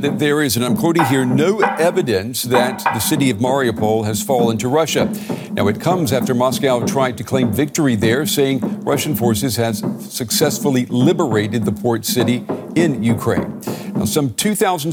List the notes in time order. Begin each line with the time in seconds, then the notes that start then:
0.06 taiko, taiko low-mid, taiko mid, taiko high
0.56 taiko low-mid, taiko mid, taiko high
0.68 taiko low-mid, taiko mid, taiko high
0.99 taiko rim, taiko
1.19 taiko high
1.30 taiko, taiko low-mid, taiko mid, taiko high
1.62 taiko rim, taiko high
1.81 taiko high
1.93 taiko high
2.43 taiko high
2.54 taiko rim, taiko, taiko high
2.86 taiko rim
3.04 taiko high
3.16 taiko low-mid, taiko mid, taiko high
3.47 taiko low-mid, taiko mid
3.65 taiko high
3.78 taiko, taiko high
4.10 taiko high
4.28 taiko high
4.38 taiko low-mid, taiko mid, taiko high
4.89 taiko high
4.99 taiko, taiko low-mid, taiko mid, taiko high
5.29 taiko low-mid, taiko mid
5.49 taiko high
5.60 taiko low-mid, taiko mid, taiko high
5.90 taiko, taiko low-mid, taiko mid
6.09 taiko high
6.21 taiko, taiko low-mid, taiko mid, taiko high
6.51 taiko low-mid, taiko mid, taiko high
6.70 taiko low-mid, taiko mid, taiko high
6.81 taiko low-mid, taiko mid, taiko high
6.99 taiko low-mid, taiko mid
7.31 taiko high
7.42 taiko low-mid, taiko mid, taiko high
7.90 taiko high
8.02 taiko low-mid, taiko mid, taiko high
8.21 taiko high
8.51 taiko high
8.62 taiko low-mid, taiko mid, taiko high
8.92 taiko low-mid, taiko mid
9.11 taiko high
9.22 taiko high
9.70 taiko high
9.83 taiko low-mid, taiko mid, taiko high
10.31 taiko high
10.42 taiko low-mid, taiko mid, taiko high
10.61 taiko high
10.90 taiko high
11.00 taiko low-mid, taiko mid, taiko high
11.31 taiko low-mid, taiko mid
11.50 taiko high
11.62 taiko high
12.08 taiko high
12.19 taiko, taiko high
12.49 taiko low-mid, taiko mid
12.68 taiko high
12.79 taiko low-mid, taiko mid, taiko high
12.96 taiko high
13.09 taiko low-mid, taiko mid
13.26 taiko high
13.37 taiko, taiko low-mid, taiko mid, taiko high
13.67 taiko low-mid, taiko mid
13.84 taiko high
13.95 taiko low-mid, taiko mid, taiko high
14.41 taiko high